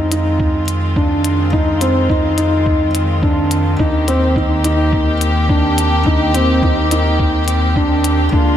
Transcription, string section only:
Already playing: D#3 G#3 C4 F4
3.79 A#3 G4
8.33 D3 G#3 A#3 F4

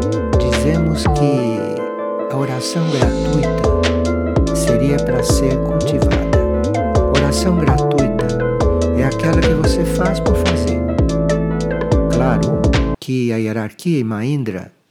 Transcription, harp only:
Already playing: A3 B3 D4 E4 A4 B4 D5 E5
0.12 C4 C5
0.33 D4 D5
0.54 E4 E5
0.74 F4 F5
0.95 E4 E5
1.16 D4 D5
1.37 A3 A4
1.57 B3 B4
1.78 C4 C5
1.98 D4 D5
2.19 E4 E5
2.40 C4 C5
2.81 B3 B4
3.02 A3 A4
3.23 B3 B4
3.44 C4 C5
3.65 D4 D5
3.85 E4 E5
4.05 F4 F5
4.26 E4 E5
4.46 D4 D5
4.68 A3 A4
4.88 B3 B4
5.10 C4 C5
5.30 D4 D5
5.50 E4 E5
5.71 D4 D5
6.13 C4 C5
6.33 A3 A4
6.53 B3 B4
6.74 C4 C5
6.95 D4 D5
7.16 E4 E5
7.36 F4 F5
7.57 E4 E5
7.78 D4 D5
7.99 A3 A4
8.19 B3 B4
8.40 C4 C5
8.61 D4 D5
8.81 E4 E5
9.02 C4 C5
9.43 B3 B4
9.64 A3 A4
9.85 B3 B4
10.05 C4 C5
10.26 D4 D5
10.47 E4 E5
10.67 F4 F5
10.88 E4 E5
11.08 D4 D5
11.30 A3 A4
11.50 B3 B4
11.72 C4 C5
11.92 D4 D5
12.12 E4 E5
12.33 D4 D5
12.75 C4 C5

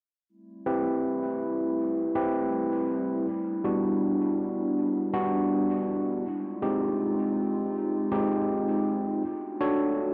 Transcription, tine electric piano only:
0.66 C4 E4 G4 B4
2.15 C4 E4 G4 B4
3.64 G3 B3 D4 F#4
5.13 G3 B3 D4 F#4
6.62 G#3 C4 D#4 G4
8.12 G#3 C4 D#4 G4
9.61 D4 F#4 A4 C#5

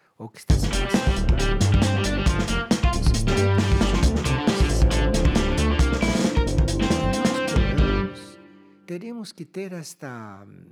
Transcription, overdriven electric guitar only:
0.72 G3
0.86 G3
0.95 C4
1.08 G3
1.39 G3
1.74 G3
1.83 C4
1.96 G3
2.05 D4
2.18 G3
2.27 F3
2.50 A#3
2.84 F4
3.28 G3
3.60 G3
3.82 G3
3.94 F3
4.25 D3
4.38 D3
4.48 G3
4.61 D3
4.92 D3
5.26 D3
5.36 G3
5.48 D3
5.58 A3
5.71 D3
5.80 A#3
6.03 E4
6.37 A#4
6.81 C4
7.13 C4
7.35 C4
7.47 A#3
7.57 G3
7.79 G3

